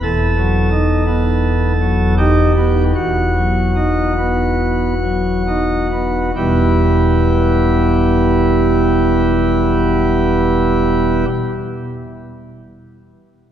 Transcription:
<<
  \new Staff \with { instrumentName = "Pipe organ" } { \time 4/4 \key e \minor \tempo 4 = 34 a'4. g'8 fis'2 | <e, b, g b e' g'>1 | }
  \new Staff \with { instrumentName = "Pipe organ" } { \clef bass \time 4/4 \key e \minor << { e,16 fis16 dis'16 b8 fis16 dis'16 b16 e,16 fis16 dis'16 b8 fis16 dis'16 b16 | r1 | } \\ { e,,2 e,,2 | e,,1 | } >> }
>>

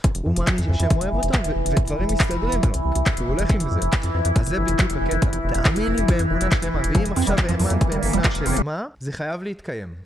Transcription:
<<
  \new Staff \with { instrumentName = "Synth drone" } { \time 4/4 \key c \phrygian \tempo 4 = 139 <e e'>1~ | <e e'>1~ | <e e'>1~ | <e e'>1 |
bes1 | }
  \new Staff \with { instrumentName = "Acid bass" } { \clef bass \time 4/4 \key c \phrygian r1 | r1 | r1 | r1 |
f16 r16 c'16 g16 r16 f16 f16 r16 e16 g16 r16 g16 f'16 r16 c'16 f16 | }
  \new Staff \with { instrumentName = "Analog synth bass" } { \clef bass \time 4/4 \key c \phrygian r16 f,,16 f,16 f,,16 r16 f,16 f,16 f,16 r16 f,,16 g,,16 f,,16 r16 f,,16 f,,16 f,,16 | r16 f,,16 f,,16 f,,16 r16 f,,16 f,,16 f,,16 r16 c,16 c,16 c,16 r16 f,,16 f,,16 f,,16 | r16 f,,16 f,16 f,,16 r16 f,16 f,16 f,16 r16 f,,16 g,,16 f,,16 r16 f,,16 f,,16 f,,16 | r16 f,,16 f,,16 f,,16 r16 f,,16 f,,16 f,,16 r16 f,16 f,,16 f,,16 r16 f,,16 f,,16 f,,16 |
r16 f,,16 f,16 f,,16 r16 f,16 f,16 f,16 r16 f,,16 g,,16 f,,16 r16 f,,16 f,,16 f,,16 | }
  \new DrumStaff \with { instrumentName = "Drums" } \drummode { \time 4/4 <hh bd>16 hh8 hh16 <hc hh bd>16 hh8 hh16 <hh bd>16 hh8 hh16 <hc hh bd>16 hh8 hh16 | <hh bd>16 hh8 hh16 <hc hh bd>16 hh8 hh16 <hh bd>16 hh8 hh16 <hc hh bd>16 hh8 hh16 | <hh bd>16 hh8 hh16 <hc hh bd>16 hh8 hh16 <hh bd>16 hh8 hh16 <hc hh bd>16 hh8 hh16 | <hh bd>16 hh8 hh16 <hc hh bd>16 hh8 hh16 <hh bd>16 hh8 hh16 <hc hh bd>16 hh8 hh16 |
<hh bd>16 hh16 hho16 hh16 <hc hh bd>16 hh16 hho16 hh16 <hh bd>16 hh16 hho16 hh16 <hc hh bd>16 hh16 hho16 hh16 | }
>>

